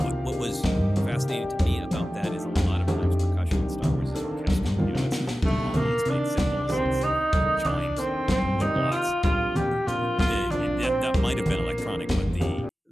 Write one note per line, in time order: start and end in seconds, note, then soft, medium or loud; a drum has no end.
0.00 0.24 C2 medium
0.00 1.55 C3 medium
0.00 0.10 D#3 medium
0.00 0.11 A#3 medium
0.00 1.55 A#3 medium
0.00 0.10 C4 medium
0.00 1.55 C4 medium
0.00 0.11 D#4 medium
0.00 0.60 F4 medium
0.00 5.37 G4 medium
0.00 0.60 F5 loud
0.00 closed hi-hat medium
0.00 low conga medium
0.31 0.74 D#3 medium
0.31 0.74 A#3 medium
0.31 0.74 C4 medium
0.31 0.74 D4 medium
0.31 0.74 G4 medium
0.31 closed hi-hat medium
0.49 muted fretless electric bass stroke soft
0.63 0.80 A#1 medium
0.63 0.95 D#4 medium
0.63 0.96 A#4 medium
0.63 1.23 C5 medium
0.63 1.24 D#5 medium
0.63 kick medium
0.63 snare loud
0.63 closed hi-hat medium
0.63 high conga medium
0.80 1.04 G2 medium
0.96 1.38 D#3 medium
0.96 1.38 A#3 medium
0.96 1.39 C4 medium
0.96 1.38 D#4 medium
0.96 1.39 A#4 medium
0.96 closed hi-hat medium
0.96 low conga medium
1.12 1.24 C3 medium
1.28 1.59 G4 medium
1.28 2.20 D5 medium
1.28 2.20 D#5 medium
1.28 2.20 G5 medium
1.28 closed hi-hat medium
1.44 muted fretless electric bass stroke soft
1.59 1.72 F2 medium
1.59 2.02 F3 medium
1.59 3.49 F3 medium
1.59 2.02 A3 medium
1.59 3.49 A3 medium
1.59 2.02 C4 medium
1.59 2.02 D#4 medium
1.59 2.02 G4 medium
1.59 kick medium
1.59 closed hi-hat medium
1.59 high conga medium
1.91 2.03 F3 medium
1.91 closed hi-hat medium
1.91 low conga medium
2.23 2.35 F3 medium
2.23 2.66 F3 medium
2.23 2.65 A3 medium
2.23 2.66 D4 medium
2.23 2.66 D#4 medium
2.23 2.66 A4 loud
2.23 closed hi-hat medium
2.56 2.91 F2 medium
2.56 kick medium
2.56 snare loud
2.56 closed hi-hat medium
2.56 high conga medium
2.87 3.29 F3 medium
2.87 3.29 A3 medium
2.87 3.29 D4 medium
2.87 3.29 D#4 medium
2.87 3.29 G4 loud
2.87 closed hi-hat medium
2.87 low conga loud
3.03 3.51 F2 medium
3.19 closed hi-hat medium
3.51 3.63 C2 medium
3.51 5.40 C3 medium
3.51 3.93 D#3 medium
3.51 3.93 A#3 medium
3.51 5.40 A#3 medium
3.51 3.93 C4 medium
3.51 5.40 D4 medium
3.51 3.93 D4 medium
3.51 3.93 G4 loud
3.51 kick medium
3.51 closed hi-hat medium
3.51 high conga medium
3.82 4.06 C2 medium
3.82 closed hi-hat medium
3.82 low conga loud
4.15 4.56 D#3 medium
4.15 4.57 A#3 medium
4.15 4.57 C4 medium
4.15 4.57 D4 medium
4.15 4.56 A4 loud
4.15 closed hi-hat medium
4.31 muted fretless electric bass stroke soft
4.47 4.65 A#1 medium
4.47 kick medium
4.47 snare medium
4.47 high conga loud
4.47 low conga soft
4.63 4.87 G2 medium
4.63 snare medium
4.78 5.20 D#3 medium
4.78 5.20 A#3 medium
4.78 5.20 C4 medium
4.78 5.20 D4 medium
4.78 5.20 F4 loud
4.78 low conga medium
4.95 5.06 C3 medium
4.95 snare medium
5.12 snare medium
5.27 muted fretless electric bass stroke soft
5.27 snare medium
5.42 5.54 C2 medium
5.42 5.84 A#2 medium
5.42 5.84 D#3 medium
5.42 5.78 A3 medium
5.42 5.84 C4 medium
5.42 5.84 D4 medium
5.42 5.84 G4 medium
5.42 kick medium
5.42 crash medium
5.42 high conga medium
5.74 5.86 C3 medium
5.74 6.11 A#3 medium
5.74 closed hi-hat medium
5.74 low conga medium
6.05 6.18 C3 medium
6.05 6.47 D#3 medium
6.05 6.47 A#3 medium
6.05 6.48 C4 medium
6.05 6.48 D4 medium
6.05 6.48 A#4 medium
6.05 closed hi-hat medium
6.10 6.71 D4 medium
6.37 6.73 C2 medium
6.37 kick medium
6.37 snare loud
6.37 closed hi-hat medium
6.37 high conga medium
6.69 7.11 D#3 medium
6.69 7.11 A#3 medium
6.69 7.11 C4 medium
6.69 7.05 C4 medium
6.69 7.11 D4 medium
6.69 7.11 G4 medium
6.69 closed hi-hat medium
6.69 low conga medium
6.85 7.09 C2 medium
7.01 7.68 D#4 medium
7.01 closed hi-hat medium
7.33 7.45 C2 medium
7.33 7.75 D#3 medium
7.33 7.75 A#3 medium
7.33 7.75 C4 medium
7.33 7.75 A4 medium
7.33 7.75 D5 medium
7.33 kick loud
7.33 closed hi-hat medium
7.33 high conga medium
7.65 7.89 C2 medium
7.65 8.00 D4 medium
7.65 closed hi-hat medium
7.65 low conga medium
7.96 8.38 D#3 medium
7.96 8.38 A#3 medium
7.96 8.38 C4 medium
7.96 8.29 C4 medium
7.96 8.39 D4 medium
7.96 8.38 A4 medium
7.96 closed hi-hat medium
8.12 muted fretless electric bass stroke soft
8.28 8.45 A#1 medium
8.28 8.63 C4 medium
8.28 kick medium
8.28 snare medium
8.28 closed hi-hat medium
8.28 high conga medium
8.44 8.68 G2 medium
8.60 9.02 D#3 medium
8.60 9.02 A#3 medium
8.60 9.02 C4 medium
8.60 8.91 D#4 medium
8.60 9.02 G4 medium
8.60 9.03 D5 medium
8.60 closed hi-hat soft
8.60 low conga medium
8.76 8.88 C3 medium
8.91 9.21 F4 medium
8.91 closed hi-hat medium
9.08 muted fretless electric bass stroke soft
9.23 9.35 A#1 medium
9.23 9.65 F3 medium
9.23 9.65 A#3 medium
9.23 9.65 C4 medium
9.23 9.66 D4 medium
9.23 9.58 F4 loud
9.23 9.65 G4 medium
9.23 kick loud
9.23 closed hi-hat medium
9.23 high conga medium
9.55 9.67 A#2 medium
9.55 9.89 G4 medium
9.55 closed hi-hat medium
9.55 low conga medium
9.87 9.99 A#2 medium
9.87 10.29 F3 medium
9.87 10.29 A#3 medium
9.87 10.29 C4 medium
9.87 10.29 D4 medium
9.87 10.19 F4 medium
9.87 10.29 A#4 medium
9.87 closed hi-hat medium
10.19 10.55 A#1 medium
10.19 10.53 F4 loud
10.19 kick medium
10.19 snare loud
10.19 closed hi-hat medium
10.19 high conga medium
10.50 10.93 F3 medium
10.50 10.92 A#3 medium
10.50 10.93 C4 medium
10.50 10.86 D4 medium
10.50 10.93 D4 medium
10.50 10.93 F4 medium
10.50 closed hi-hat medium
10.50 low conga medium
10.66 10.90 A#1 medium
10.83 11.18 C4 medium
10.83 closed hi-hat medium
11.14 11.26 A#1 medium
11.14 11.56 F3 medium
11.14 11.56 A#3 medium
11.14 12.42 A#3 medium
11.14 11.56 C4 medium
11.14 11.56 D4 medium
11.14 11.56 G4 medium
11.14 kick loud
11.14 closed hi-hat medium
11.14 high conga medium
11.14 low conga soft
11.46 11.69 A#1 medium
11.46 closed hi-hat medium
11.46 low conga medium
11.77 12.19 F3 medium
11.77 12.19 A#3 medium
11.77 12.19 C4 medium
11.77 12.19 D4 medium
11.77 12.19 A4 medium
11.77 closed hi-hat medium
11.94 muted fretless electric bass stroke soft
11.94 low conga soft
12.09 12.28 G1 medium
12.09 kick medium
12.09 snare medium
12.09 closed hi-hat medium
12.09 high conga medium
12.26 12.50 F2 medium
12.26 low conga soft
12.39 12.69 F3 medium
12.39 12.69 A#3 medium
12.39 12.69 C4 medium
12.39 12.69 D4 medium
12.39 12.69 G4 medium
12.39 12.69 F5 medium
12.39 closed hi-hat medium
12.39 low conga medium
12.58 12.69 A#2 medium
12.58 low conga soft